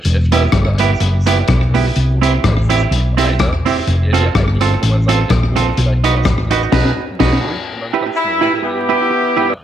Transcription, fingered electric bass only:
X:1
M:4/4
L:1/8
Q:"Swing" 1/4=126
K:Em
V:1 name="Fingered electric bass" clef=bass
E,,,2 G,,,2 F,,,2 B,,,2 | C,,2 A,,,2 B,,,2 E,,,2 | =F,,,2 G,,,2 A,,,2 ^A,,,2 | B,,,2 A,,,2 B,,, z B,,, z |
z8 |]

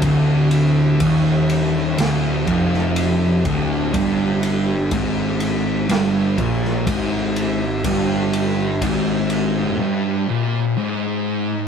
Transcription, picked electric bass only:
X:1
M:4/4
L:1/8
Q:1/4=61
K:Gm
V:1 name="Picked electric bass" clef=bass
D,,,2 E,,,2 D,,, F,,,2 D,,, | G,,,2 ^G,,,2 =G,,, B,,, ^G,,,2 | G,,,2 ^G,,,2 z4 |]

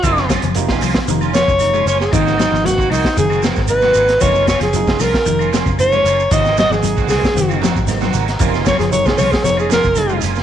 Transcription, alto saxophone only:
X:1
M:4/4
L:1/16
Q:1/4=115
K:Gblyd
V:1 name="Alto saxophone"
G2 z8 d4 d A | E4 G2 E2 A2 z2 _c4 | d2 d A3 B4 z2 d4 | e2 e A3 A4 z6 |
z2 d A d A d A d A B4 z2 |]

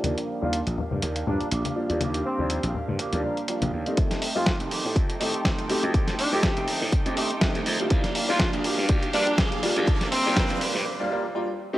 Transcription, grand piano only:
X:1
M:4/4
L:1/16
Q:"Swing 16ths" 1/4=122
K:Fmix
V:1 name="Grand piano"
[F,G,B,D]3 [F,G,B,D] z6 [F,G,B,D] z3 [F,G,B,D] [F,G,B,D] | z3 [F,G,B,D] z4 z [F,G,B,D] [F,G,B,D] z [F,G,B,D] z2 [G,A,CE]- | [G,A,CE]2 z [A,CEG] z6 [A,CEG] z3 [A,CEG] [A,CEG] | z3 [A,CEG] z4 z [A,CEG] [A,CEG] z [A,CEG] z2 [G,B,DF]- |
[G,B,DF]3 [G,B,DF] z6 [G,B,DF] z3 [G,B,DF] [G,B,DF] | z3 [G,B,DF] z4 z [G,B,DF] [G,B,DF] z [G,B,DF] z2 [A,CEG] |]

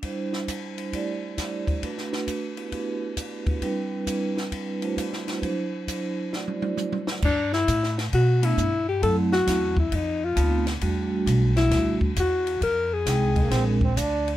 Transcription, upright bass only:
X:1
M:4/4
L:1/8
Q:"Swing" 1/4=134
K:G
V:1 name="Upright bass" clef=bass
z8 | z8 | z8 | z8 |
G,,2 A,,2 B,,2 G,,2 | F,,2 E,,2 =F,,2 D,,2 | E,,2 B,,,2 D,,2 E,,2 | =F,,2 C,,2 _B,,,2 D,,2 |]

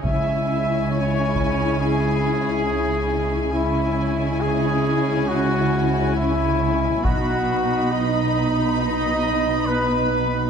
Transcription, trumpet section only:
X:1
M:12/8
L:1/8
Q:3/8=69
K:C#m
V:1 name="Trumpet section"
e3 c3 G6 | E3 G3 F3 E3 | F3 d3 d3 B3 |]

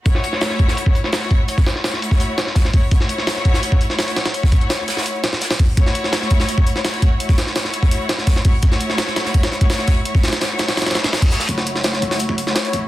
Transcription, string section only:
X:1
M:4/4
L:1/16
Q:1/4=168
K:F#m
V:1 name="String section"
[A,EFc]8- [A,EFc]3 [A,EFc] [A,EFc]4 | [A,EFc]12- [A,EFc]2 [A,EFc]2 | [A,EFc]8- [A,EFc]3 [A,EFc] [A,EFc]4 | [A,EFc]12- [A,EFc]2 z2 |
[A,EFc]8- [A,EFc]3 [A,EFc] [A,EFc]4 | [A,EFc]12- [A,EFc]2 [A,EFc]2 | [A,EFc]8- [A,EFc]3 [A,EFc] [A,EFc]4 | [A,EFc]12- [A,EFc]2 [A,EFc]2 |
[A,EFc]8- [A,EFc]3 [A,EFc] [A,EFc]4 |]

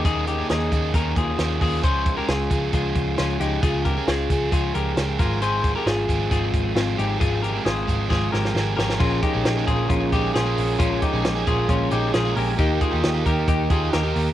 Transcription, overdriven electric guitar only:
X:1
M:4/4
L:1/16
Q:1/4=134
K:Bbdor
V:1 name="Overdriven electric guitar"
[E,B,DA]3 [B,DA]3 [E,B,DA]2 [E,B,DA]4 [E,B,DA]2 [E,B,DA]2 | [D,F,A,DA]3 [A,DA]3 [F,A,DA]2 [F,A,DA]4 [F,A,DA]2 [F,A,DA]2 | [D,F,A,DA]3 [A,DA]3 [F,A,DA]2 [F,A,DA]4 [F,A,DA]2 [F,A,CA]2 | [A,,E,F,A,CA]3 [F,A,CA]3 [F,A,CA]2 [F,A,CA]4 [F,A,CA]2 [F,A,CA]2 |
[A,,E,F,A,CA]3 [F,A,CA]3 [F,A,CA]2 [F,A,CA]4 [F,A,CA]2 [F,A,CA]2 | [F,A,DA]3 [A,DA]2 [B,,F,A,DA]4- [B,,F,A,DA] [F,A,DA]3 [B,,F,A,DA]3 | [F,A,DA]3 [A,DA]2 [B,,F,A,DA]4- [B,,F,A,DA] [F,A,DA]3 [B,,F,A,DA]3 | [E,B,EG]3 [B,EG]2 [E,B,EG]4- [E,B,EG] [E,B,EG]3 [E,B,EG]3 |]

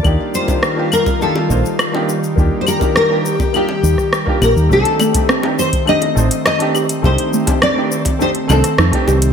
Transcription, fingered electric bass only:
X:1
M:4/4
L:1/16
Q:1/4=103
K:Cdor
V:1 name="Fingered electric bass" clef=bass
E,, z8 z B,,, z4 z | E,, z8 z E,, z3 B,,, E,, | C,, z8 z A,,, z4 z | C,, z8 z C,, z F,, z C,,2 |]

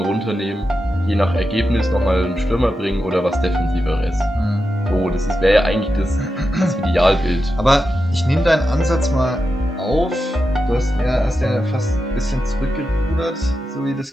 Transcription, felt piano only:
X:1
M:4/4
L:1/8
Q:"Swing 16ths" 1/4=137
K:Ablyd
V:1 name="Felt piano"
g3 f3 d2 | c d e3 z e f | _g3 f3 e2 | f e _d3 z d f |
g3 f3 d2 | c d e3 z c e | _g2 e2 _d4- | _d6 z2 |]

